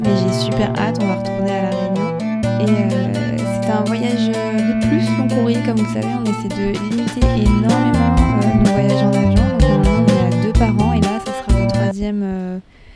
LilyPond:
<<
  \new Staff \with { instrumentName = "Twelve-string acoustic guitar" } { \time 5/4 \key c \mixolydian \tempo 4 = 126 c'8 e'8 c'8 d'8 e'8 g'8 g'8 c'8 e'8 d'8 | d'8 e'8 c'8 d'8 e'8 g'8 a'8 d'8 e'8 d'8 | d'8 e'8 c'8 d'8 e'8 g'8 a'8 d'8 e'8 d'8 | c'8 e'8 c'8 d'8 e'8 g'8 g'8 c'8 e'8 d'8 |
c'8 e'8 c'8 d'8 e'8 g'8 g'8 c'8 e'8 d'8 | }
  \new Staff \with { instrumentName = "Bass clarinet" } { \clef bass \time 5/4 \key c \mixolydian c4. e8 g2 e8 a8 | g8 a4 r8 g4 a2~ | a1 r4 | r4 d'8 c'4 a8 g4. f8 |
e8 e2 r4. g4 | }
  \new Staff \with { instrumentName = "Fretless electric bass" } { \clef bass \time 5/4 \key c \mixolydian bes,1~ bes,4 | bes,1~ bes,4 | bes,1~ bes,4 | bes,4. e,8. bes,8 bes,16 r16 c4 g,8 r16 |
d8 r16 bes,8 bes,8 r16 bes,8 e,8 r4 bes,8 bes,16 r16 | }
  \new DrumStaff \with { instrumentName = "Drums" } \drummode { \time 5/4 r4 r4 r4 r4 r4 | hh8 hh8 hh8 hh8 hh8 hh8 hh8 hh8 hh8 hh8 | hh8 hh8 hh8 hh8 hh8 hh8 hh8 hh8 \tuplet 3/2 { sn8 sn8 sn8 } | <cymc bd>8 <hh bd>8 <hh sn>8 hh8 <hh bd>8 hh8 <hh sn>8 hh8 hh8 <hh bd>8 |
<hh bd>8 <hh bd sn>8 <hh sn>8 hh8 <hh bd>8 hh8 <hh sn>8 hh8 <hh bd>8 hh8 | }
>>